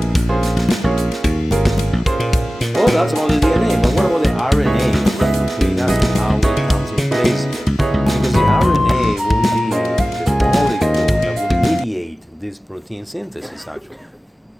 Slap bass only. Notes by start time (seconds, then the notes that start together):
Already playing: A#1
0.15 A#1
0.56 A#1
0.84 A#1
1.24 D#2
1.51 G#1
1.93 A#1
2.19 A#2
2.61 A#2
2.88 A#2
3.29 A#1
3.42 muted slap bass stroke
3.56 A#1
3.97 C#2
4.11 muted slap bass stroke
4.25 A#1
4.52 C#2
4.94 C#2
5.21 C#2
5.61 F#2
5.89 B1
6.30 C#2
6.57 C#3
6.98 C#3
7.25 C#3
7.67 C#2
7.94 C#2
8.35 G#1
8.61 A#1
8.89 A#1
9.03 A#1
9.30 A#2
10.27 C#2
10.54 A#1
10.81 D#2
11.09 G#1
11.22 A#2
11.36 muted slap bass stroke
11.50 F2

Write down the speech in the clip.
Well, that's about the DNA, but what about the RNA of ribonucleic acid? How it comes in place here? Because the RNA will be the molecule that will mediate this protein synthesis, actually.